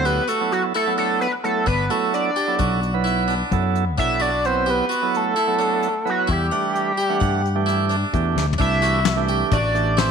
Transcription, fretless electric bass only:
0.00 0.18 D2 medium
1.67 1.87 G1 medium
2.59 3.42 B1 medium
3.51 3.98 F#2 medium
3.98 4.80 B1 medium
6.29 6.49 E2 medium
7.21 8.03 G2 medium
8.13 8.34 E2 medium
8.35 8.57 D2 medium
8.59 9.42 C2 medium
9.52 10.11 A1 medium

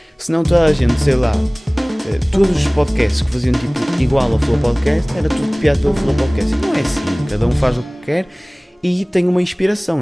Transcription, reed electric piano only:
0.45 0.56 D3 medium
0.67 0.73 G3 medium
0.79 1.00 D3 medium
1.01 1.10 D3 medium
1.11 1.17 A3 medium
1.34 1.45 A3 medium
1.78 1.87 C4 medium
1.90 1.98 A3 medium
2.33 2.54 G3 loud
2.55 2.64 D3 loud
2.88 2.99 A3 medium
3.66 3.71 D3 medium
3.88 3.96 F3 medium
3.98 4.09 D3 medium
4.20 4.26 G3 medium
4.32 4.53 D3 medium
4.54 4.63 D3 medium
4.64 4.70 A3 medium
4.87 4.98 A3 medium
5.30 5.40 C4 medium
5.42 5.51 A3 medium
5.86 6.07 G3 loud
6.08 6.17 D3 loud
6.41 6.52 A3 medium
7.19 7.24 D3 medium
7.41 7.49 F3 medium
7.51 7.72 D3 medium

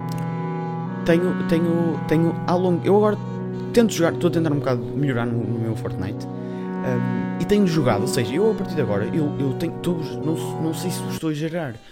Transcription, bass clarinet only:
0.00 0.89 E3 loud
0.87 1.91 F#3 loud
1.92 2.66 E3 medium
2.98 3.99 F#3 medium
6.16 7.68 F#3 loud
7.72 8.25 G3 medium
8.24 9.81 F#3 medium
10.35 10.83 E3 medium
10.88 11.18 F#3 medium

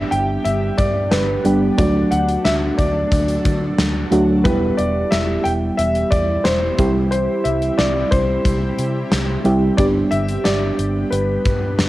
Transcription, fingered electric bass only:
0.12 0.36 G1 medium
0.45 0.69 G1 loud
0.79 1.13 G2 medium
1.12 1.36 G1 loud
1.45 1.69 G1 medium
1.78 2.03 D2 loud
2.12 2.36 D2 medium
2.45 2.69 D2 medium
2.79 3.03 D2 medium
3.12 3.36 D2 medium
3.45 3.69 D3 medium
3.78 4.03 D2 loud
4.12 4.47 D2 medium
4.45 4.69 E1 medium
4.79 5.03 E1 medium
5.12 5.36 E1 medium
5.45 5.69 E1 medium
5.79 6.03 E1 medium
6.12 6.36 E2 medium
6.45 6.69 E1 loud
6.79 7.27 C2 medium
7.45 7.69 C2 medium
7.79 8.03 C2 medium
8.12 8.36 C2 medium
8.45 8.69 C2 loud
8.78 9.03 C3 medium
9.12 9.36 C2 medium
9.45 9.69 C2 medium
9.79 10.03 G1 loud
10.12 10.36 G1 medium
10.45 10.69 G1 medium
10.79 11.03 G1 loud
11.12 11.36 G1 loud
11.45 11.81 G2 medium
11.79 11.88 G1 medium

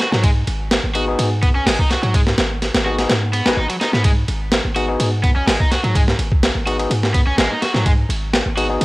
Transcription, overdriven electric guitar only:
0.12 0.23 F#3 medium
0.23 0.29 G#3 medium
0.95 1.04 F#4 medium
1.43 1.48 B3 loud
1.55 1.63 C#4 loud
1.66 1.78 G#3 medium
1.79 1.89 D#4 medium
1.90 1.99 F#4 medium
2.03 2.13 F#3 medium
2.14 2.20 G#3 medium
2.86 2.94 F#4 medium
3.33 3.45 B3 medium
3.46 3.57 G#3 medium
3.57 3.66 D#4 medium
3.70 3.74 F#3 medium
3.81 3.92 D#4 loud
3.94 4.01 B3 medium
4.05 4.10 G#3 medium
4.76 4.85 F#4 medium
5.24 5.29 B3 loud
5.36 5.44 C#4 loud
5.47 5.59 G#3 medium
5.60 5.70 D#4 medium
5.71 5.80 F#4 medium
5.84 5.94 F#3 medium
5.95 6.01 G#3 medium
6.67 6.75 F#4 medium
7.14 7.19 B3 loud
7.27 7.35 C#4 loud
7.38 7.49 G#3 medium
7.51 7.61 D#4 medium
7.62 7.71 F#4 medium
7.74 7.85 F#3 medium
7.86 7.91 G#3 medium
8.57 8.66 F#4 medium

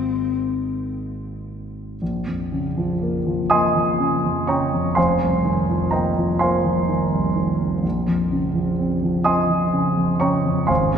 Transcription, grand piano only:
0.00 1.95 G#1 soft
0.00 1.95 D#3 soft
0.00 1.96 G#3 soft
0.00 1.96 A#3 soft
0.00 1.97 D#4 soft
2.02 4.93 A#1 soft
2.27 2.67 F2 soft
2.52 2.92 C#3 soft
2.77 3.16 F3 soft
3.02 3.40 A#3 soft
3.26 3.65 F3 soft
3.50 3.90 A#3 soft
3.50 4.44 D#5 medium
3.50 4.44 G#5 medium
3.50 4.44 C6 medium
3.50 4.48 D#6 medium
3.75 4.14 F3 soft
4.00 4.39 C#3 soft
4.25 4.63 F2 soft
4.47 4.88 C#3 soft
4.47 4.93 C#5 soft
4.47 4.94 G5 soft
4.47 4.94 A#5 soft
4.47 4.96 C#6 medium
4.73 4.97 F2 soft
4.95 7.80 F1 soft
4.95 5.89 C5 medium
4.95 5.89 F5 soft
4.95 5.89 G#5 soft
4.95 5.93 C6 medium
5.22 5.60 C2 soft
5.45 5.84 D#3 soft
5.70 6.08 F3 soft
5.91 6.31 A#3 soft
5.91 6.37 A#4 soft
5.91 6.37 D#5 soft
5.91 6.37 G5 soft
5.91 6.40 A#5 medium
6.17 6.55 F3 soft
6.39 6.79 A#3 soft
6.39 7.80 C5 soft
6.39 7.80 F5 soft
6.39 7.80 G#5 soft
6.39 7.83 C6 medium
6.64 7.03 F3 soft
6.89 7.27 D#3 soft
7.12 7.50 C2 soft
7.36 7.74 D#3 soft
7.60 7.84 C2 soft
7.83 10.65 A#1 soft
8.07 8.46 F2 soft
8.31 8.70 C#3 soft
8.55 8.94 F3 soft
8.79 9.17 C4 soft
9.03 9.41 F3 soft
9.24 9.64 C4 soft
9.24 10.17 D#5 medium
9.24 10.17 G#5 medium
9.24 10.16 C6 medium
9.24 10.20 D#6 medium
9.50 9.88 F3 soft
9.73 10.12 C#3 soft
9.97 10.35 F2 soft
10.20 10.60 C#3 soft
10.20 10.66 C#5 soft
10.20 10.66 G5 soft
10.20 10.66 A#5 soft
10.20 10.69 C#6 medium
10.45 10.69 F2 soft
10.67 10.98 G#1 soft
10.67 10.98 C5 soft
10.67 10.98 F5 medium
10.67 10.98 G#5 soft
10.67 10.98 C6 medium
10.93 10.98 D#2 soft

